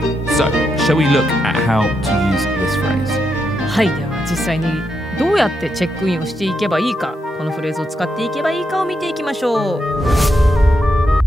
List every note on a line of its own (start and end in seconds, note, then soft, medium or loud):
0.00 0.15 A#1 medium
0.00 0.30 D#3 medium
0.00 0.30 G3 medium
0.00 0.10 A#3 medium
0.00 0.30 D#4 medium
0.00 0.10 G4 medium
0.00 1.83 A#4 medium
0.00 0.10 A#5 medium
0.27 0.91 D2 medium
0.27 1.83 D3 medium
0.27 0.37 D4 loud
0.27 0.52 A#4 loud
0.27 0.39 D5 loud
0.53 1.03 F3 medium
0.53 0.61 A#3 medium
0.53 0.79 D#4 medium
0.53 0.61 F4 medium
0.53 0.62 C5 loud
0.53 0.64 D#5 loud
0.53 0.61 A#5 medium
0.78 0.86 A#3 medium
0.78 1.04 D4 medium
0.78 0.87 F4 medium
0.78 0.87 A#4 medium
0.78 0.90 D5 loud
0.78 0.86 A#5 medium
1.03 1.68 D2 medium
1.03 1.54 F3 medium
1.03 1.30 C4 loud
1.03 1.29 G#4 medium
1.03 1.30 C5 loud
1.29 1.38 A#3 medium
1.29 1.83 D4 medium
1.29 1.38 F4 medium
1.29 1.38 G4 medium
1.29 1.53 A#4 loud
1.29 1.37 A#5 medium
1.54 1.83 F3 medium
1.54 1.64 A#3 medium
1.54 1.63 D4 medium
1.54 1.64 F4 medium
1.54 1.63 A#4 medium
1.54 1.66 D5 loud
1.54 1.63 A#5 medium
1.80 2.45 C2 medium
1.80 3.36 C3 medium
1.80 1.89 D#4 medium
1.80 1.89 C5 medium
1.80 1.92 D#5 loud
2.06 2.56 G3 medium
2.06 2.15 C4 medium
2.06 2.15 D#4 medium
2.06 2.32 F4 medium
2.06 2.14 D5 loud
2.06 2.34 F5 loud
2.06 2.15 G5 medium
2.31 2.41 C4 medium
2.31 3.84 D#4 medium
2.31 2.57 D#4 medium
2.31 2.41 D#4 medium
2.31 2.57 C5 medium
2.31 2.58 D#5 loud
2.31 2.40 G5 medium
2.57 3.21 G1 medium
2.57 3.07 G3 medium
2.57 2.83 D4 medium
2.57 2.83 A#4 medium
2.57 2.81 D5 loud
2.82 4.13 C4 medium
2.82 3.08 C4 medium
2.82 2.92 C4 medium
2.82 2.92 D#4 medium
2.82 2.91 G#4 medium
2.82 2.94 C5 medium
2.82 2.91 G5 medium
3.08 3.36 G3 medium
3.08 3.17 C4 medium
3.08 3.34 D#4 medium
3.08 3.17 D#4 medium
3.08 3.33 C5 medium
3.08 3.34 D#5 loud
3.08 3.16 G5 medium
3.33 3.99 G#1 medium
3.33 4.13 G#2 medium
3.33 3.60 D4 medium
3.33 3.42 A#4 medium
3.33 3.60 D5 loud
3.59 4.35 F3 medium
3.59 3.86 C4 medium
3.59 3.69 C4 medium
3.59 3.68 D#4 medium
3.59 3.67 G#4 medium
3.59 3.84 C5 medium
3.59 3.67 F5 medium
3.84 4.11 A#3 medium
3.84 3.94 C4 medium
3.84 4.13 D#4 soft
3.84 3.94 D#4 medium
3.84 3.93 G4 medium
3.84 3.97 A#4 medium
3.84 4.13 C5 medium
3.84 3.92 F5 medium
4.11 4.77 A#1 medium
4.11 4.92 A#2 medium
4.11 4.20 G#3 medium
4.11 4.37 F4 medium
4.11 4.36 G#4 medium
4.36 4.92 F3 soft
4.36 4.45 G3 medium
4.36 4.46 A#3 medium
4.36 4.45 D4 medium
4.36 4.63 D#4 medium
4.36 4.48 G4 medium
4.36 4.45 F5 medium
4.63 4.72 F3 medium
4.63 4.72 A#3 medium
4.63 4.92 D4 soft
4.63 4.71 D4 medium
4.63 4.72 D4 medium
4.63 4.88 F4 medium
4.63 4.71 F5 medium
4.89 5.56 D#2 medium
4.89 6.45 D#3 medium
4.89 6.18 D#3 medium
4.89 6.18 A#3 medium
4.89 6.18 D#4 medium
5.16 5.24 A#3 soft
5.16 5.24 D#4 medium
5.16 5.67 D#4 soft
5.16 5.25 G5 soft
5.42 5.51 A#3 soft
5.42 5.51 D#4 soft
5.42 6.97 A#4 soft
5.42 5.50 G5 soft
5.68 6.34 A#1 medium
5.68 5.93 A#3 medium
5.68 6.19 D#4 soft
5.94 7.48 G3 soft
5.94 6.21 C4 medium
5.94 6.03 G5 soft
6.21 6.29 A#3 medium
6.21 6.71 D#4 soft
6.21 6.29 G5 soft
6.46 9.56 D#3 medium
6.46 8.00 D#3 soft
6.46 7.97 G4 medium
6.46 6.58 C5 medium
6.46 6.74 C6 medium
6.72 7.23 D#4 soft
6.72 6.84 D5 soft
6.72 6.97 D6 medium
6.98 8.03 A#4 soft
6.98 7.09 C5 medium
6.98 7.04 C6 medium
7.23 7.74 D#4 soft
7.23 7.51 A#4 medium
7.23 7.29 A#5 medium
7.49 8.03 G3 soft
7.49 7.75 G4 medium
7.49 7.55 G5 medium
7.75 8.26 D#4 soft
7.75 7.87 A#4 medium
7.75 7.81 A#5 medium
8.01 9.57 D#3 medium
8.01 11.09 G#4 medium
8.01 9.27 C5 medium
8.01 9.27 C6 medium
8.27 8.77 D#4 soft
8.53 11.09 G#4 soft
8.78 9.28 D#4 soft
9.04 9.79 G#3 soft
9.30 9.57 D#4 soft
9.54 11.06 D3 medium
9.54 11.09 D3 medium
9.54 9.66 D5 medium
9.54 9.60 D6 medium
9.79 10.29 G#3 soft
9.79 9.91 D#5 medium
9.79 10.04 D#6 medium
10.04 11.09 F4 soft
10.04 10.16 D5 medium
10.04 10.30 D6 medium
10.30 10.80 G#3 soft
10.30 10.58 C5 medium
10.30 10.58 C6 medium
10.55 11.09 D4 soft
10.55 10.81 A#4 medium
10.55 10.83 A#5 medium
10.81 11.09 G#3 soft
10.81 11.06 D5 medium
10.81 11.06 D6 medium
11.06 11.20 D#3 medium
11.06 11.20 G4 medium
11.06 11.20 D#5 medium
11.06 11.20 D#6 medium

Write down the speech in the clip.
So, shall we look at how to use this phrase? はい、では実際にどうやってチェックインをしていけばいいか、このフレーズを使っていけばいいかを見ていきましょう。